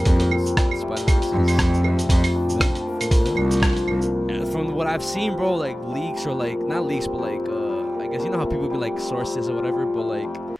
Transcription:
0.00 2.59 F3 medium
0.00 0.12 G3 medium
0.00 0.87 A#3 medium
0.00 0.30 C4 medium
0.05 0.15 F2 loud
0.05 1.06 F2 medium
0.05 kick loud
0.05 open hi-hat medium
0.05 shaker medium
0.20 open hi-hat soft
0.20 shaker soft
0.31 1.33 C4 medium
0.31 claves medium
0.46 shaker medium
0.57 1.57 G3 medium
0.57 kick loud
0.57 cross-stick medium
0.57 open hi-hat medium
0.57 shaker soft
0.71 claves medium
0.81 1.83 A3 medium
0.97 open hi-hat soft
0.97 shaker medium
1.07 2.08 F2 medium
1.07 kick medium
1.07 open hi-hat medium
1.07 claves medium
1.07 shaker medium
1.22 open hi-hat soft
1.22 shaker soft
1.33 2.03 F2 loud
1.33 4.89 C4 medium
1.48 open hi-hat soft
1.48 claves medium
1.48 shaker medium
1.58 2.15 G3 medium
1.58 kick loud
1.58 cross-stick loud
1.58 open hi-hat medium
1.58 shaker soft
1.74 shaker soft
1.83 4.39 A3 medium
1.83 claves medium
1.99 open hi-hat soft
1.99 shaker medium
2.09 2.19 F2 loud
2.09 3.10 F2 medium
2.09 kick loud
2.09 open hi-hat medium
2.09 shaker medium
2.24 open hi-hat soft
2.24 claves medium
2.24 shaker soft
2.35 3.36 D4 medium
2.49 shaker medium
2.60 3.62 F3 medium
2.60 kick loud
2.60 cross-stick loud
2.60 open hi-hat medium
2.60 claves medium
2.60 shaker medium
2.75 open hi-hat soft
2.75 shaker soft
2.86 3.88 A#3 medium
3.01 open hi-hat soft
3.01 claves medium
3.01 shaker medium
3.11 4.12 F2 medium
3.11 kick loud
3.11 open hi-hat medium
3.11 shaker soft
3.26 open hi-hat soft
3.26 shaker soft
3.36 3.81 C2 medium
3.36 7.10 D4 medium
3.36 claves medium
3.51 open hi-hat soft
3.51 shaker medium
3.54 open hi-hat soft
3.57 open hi-hat soft
3.60 10.56 F3 medium
3.60 kick loud
3.60 cross-stick loud
3.60 open hi-hat soft
3.63 open hi-hat medium
3.63 shaker medium
3.66 open hi-hat soft
3.70 open hi-hat soft
3.73 open hi-hat soft
3.77 open hi-hat soft
3.77 shaker soft
3.87 3.97 C2 medium
3.87 4.45 A#3 medium
3.87 claves medium
4.02 shaker medium
4.13 5.14 F2 medium
4.39 5.91 A3 soft
4.64 5.66 G3 medium
4.89 6.93 C4 medium
5.15 6.15 F2 medium
5.40 7.44 F4 medium
5.66 6.68 G3 medium
5.92 6.48 A3 medium
6.16 7.17 F2 medium
6.42 7.94 A#3 medium
6.68 7.69 G3 medium
6.94 8.96 C4 medium
7.18 8.18 F2 medium
7.44 9.46 F4 medium
7.69 8.25 G3 medium
7.94 8.51 A#3 medium
8.19 9.20 F2 medium
8.45 9.97 A3 soft
8.70 9.70 G3 medium
8.96 10.56 C4 medium
9.21 10.22 F2 medium
9.46 10.56 F4 medium
9.72 10.29 G3 medium
9.97 10.56 A3 medium
10.23 10.56 F2 medium
10.48 10.56 A#3 medium

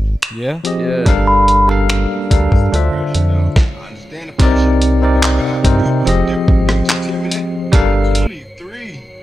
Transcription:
0.00 0.16 G#1 medium
0.22 finger snap loud
0.22 closed hi-hat medium
0.64 0.99 F3 medium
0.64 1.00 C4 medium
0.64 1.00 G4 medium
0.64 1.01 G#4 medium
0.64 1.01 D#5 medium
0.64 closed hi-hat medium
1.05 2.07 G1 loud
1.05 1.59 G3 loud
1.05 1.59 D4 medium
1.05 1.59 A4 medium
1.05 1.60 A#4 loud
1.05 1.60 F5 loud
1.05 kick loud
1.05 closed hi-hat medium
1.48 closed hi-hat medium
1.68 2.21 G3 medium
1.68 2.22 D4 medium
1.68 2.22 A4 medium
1.68 2.22 A#4 medium
1.68 2.23 F5 medium
1.89 finger snap loud
1.89 closed hi-hat medium
2.30 2.48 D2 medium
2.30 2.72 G3 medium
2.30 2.72 D4 medium
2.30 2.73 A4 medium
2.30 2.74 A#4 medium
2.30 2.74 F5 medium
2.30 kick medium
2.30 closed hi-hat medium
2.52 2.69 G2 loud
2.52 kick medium
2.72 2.90 D2 loud
2.72 3.43 D3 medium
2.72 3.43 D4 medium
2.72 3.44 F4 medium
2.72 3.44 C5 medium
2.72 3.45 E5 medium
2.72 closed hi-hat medium
2.94 3.03 F2 soft
3.14 3.49 F2 medium
3.14 closed hi-hat medium
3.56 kick loud
3.56 snare medium
4.38 5.40 C2 loud
4.38 4.92 C3 loud
4.38 4.92 C4 loud
4.38 4.93 D#4 loud
4.38 4.93 A#4 loud
4.38 4.94 D5 loud
4.38 kick loud
4.38 closed hi-hat medium
4.82 closed hi-hat medium
5.01 5.54 C3 medium
5.01 5.55 C4 medium
5.01 5.55 D#4 medium
5.01 5.56 A#4 medium
5.01 5.56 D5 medium
5.23 clap loud
5.23 closed hi-hat medium
5.63 5.82 G2 medium
5.63 6.06 C3 medium
5.63 6.05 C4 medium
5.63 6.06 D#4 medium
5.63 6.07 A#4 medium
5.63 6.07 C5 loud
5.63 kick medium
5.63 closed hi-hat medium
5.86 6.03 C3 loud
6.05 6.24 F1 loud
6.05 7.47 F3 medium
6.05 7.47 C4 medium
6.05 7.48 G4 medium
6.05 7.48 G#4 medium
6.05 7.48 D#5 loud
6.05 closed hi-hat medium
6.28 6.36 G#1 soft
6.48 6.82 G#1 medium
6.48 kick medium
6.69 cross-stick medium
6.89 clap loud
6.89 closed hi-hat medium
7.31 closed hi-hat medium
7.72 8.27 G1 loud
7.72 8.27 G3 loud
7.72 8.27 D4 loud
7.72 8.27 A4 loud
7.72 8.27 A#4 loud
7.72 8.27 F5 loud
7.72 kick loud
7.72 closed hi-hat medium
8.15 closed hi-hat medium

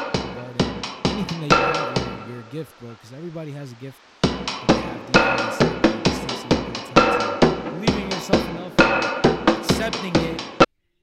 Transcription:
0.14 kick medium
0.14 closed hi-hat medium
0.60 kick loud
0.60 closed hi-hat medium
0.83 closed hi-hat soft
1.05 kick medium
1.05 closed hi-hat medium
1.29 closed hi-hat soft
1.50 kick loud
1.50 cross-stick loud
1.50 closed hi-hat medium
1.74 closed hi-hat soft
1.96 kick medium
1.96 closed hi-hat medium
4.24 kick loud
4.24 closed hi-hat medium
4.48 closed hi-hat soft
4.69 kick loud
4.69 closed hi-hat medium
4.69 high bongo medium
5.14 kick loud
5.14 cross-stick loud
5.14 closed hi-hat loud
5.14 high bongo medium
5.38 closed hi-hat medium
5.60 kick loud
5.60 closed hi-hat medium
5.60 low bongo medium
5.84 closed hi-hat soft
5.84 high bongo medium
6.05 kick loud
6.05 closed hi-hat medium
6.29 closed hi-hat medium
6.51 kick loud
6.51 closed hi-hat medium
6.51 high bongo soft
6.75 closed hi-hat soft
6.96 kick loud
6.96 cross-stick loud
6.96 closed hi-hat medium
6.96 high bongo medium
7.20 closed hi-hat soft
7.42 kick medium
7.42 closed hi-hat medium
7.42 low bongo medium
7.87 kick loud
7.87 closed hi-hat medium
8.11 closed hi-hat medium
8.33 kick loud
8.33 closed hi-hat medium
8.33 high bongo medium
8.79 kick loud
8.79 cross-stick loud
8.79 closed hi-hat loud
8.79 high bongo medium
9.02 closed hi-hat medium
9.24 kick medium
9.24 closed hi-hat medium
9.24 low bongo medium
9.47 closed hi-hat soft
9.47 high bongo medium
9.69 kick loud
9.69 closed hi-hat medium
9.93 closed hi-hat medium
10.15 kick loud
10.15 closed hi-hat medium
10.15 high bongo medium
10.39 closed hi-hat soft
10.60 kick loud
10.60 closed hi-hat medium
10.60 high bongo medium

